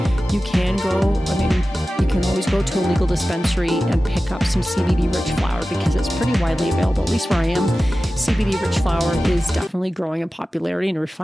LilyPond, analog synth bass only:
\new Staff \with { instrumentName = "Analog synth bass" } { \clef bass \time 4/4 \key bes \major \tempo 4 = 124 bes,,8. r8 bes,16 f,16 f,16 ees,8. ees,,16 ees,,16 r16 ees,16 r16 | c,8. r8 c16 r16 f,16 ees,16 ees,16 f,16 r4 bes,16 | bes,,8. r8 bes,16 f,16 f,16 ees,8. ees,,16 r8 g,16 g,16 | c,8. r8 c16 r16 f,16 ees,16 ees,16 f,16 r4 bes,16 |
bes,,8. r8 bes,16 f,16 f,16 ees,8. ees,,16 ees,,16 r16 ees,16 r16 | }